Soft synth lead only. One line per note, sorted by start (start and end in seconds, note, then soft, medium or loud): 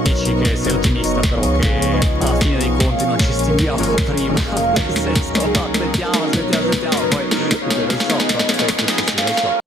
0.06 0.37 C#5 loud
0.36 0.66 B4 loud
0.75 0.98 B4 medium
1.34 1.57 C#5 medium
1.92 2.23 D#5 medium
2.32 2.55 D#5 medium
2.90 3.14 F5 medium
3.19 3.43 C#5 loud
3.49 3.80 A#4 medium
3.88 4.12 A#4 medium
4.47 4.78 F5 loud
4.76 5.00 A#4 loud
5.06 5.37 G#4 loud
5.45 5.69 G#4 loud
6.04 6.35 A#4 loud
6.33 6.57 C#5 loud
6.63 6.94 B4 loud
7.02 7.25 B4 loud
7.61 7.84 C#5 loud
7.90 8.14 F5 loud
8.20 8.51 D#5 loud
8.59 8.82 D#5 loud
9.18 9.41 F5 loud